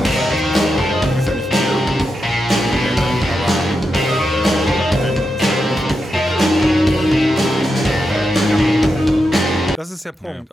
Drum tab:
CC |x---------------|----------------|----------------|----------------|
HH |----o---o---o---|o---o---o---o---|o---o---o---o---|o---o---o---o---|
SD |----o-------o---|----o-------o---|----oo------o---|----oo------o-oo|
BD |o-----o-o-o----o|o-----o-o-o----o|o-----o-o-o----o|o-----o-o-o-----|

CC |----------------|
HH |o---o---o---o---|
SD |----o-------o---|
BD |o-----o-o-o----o|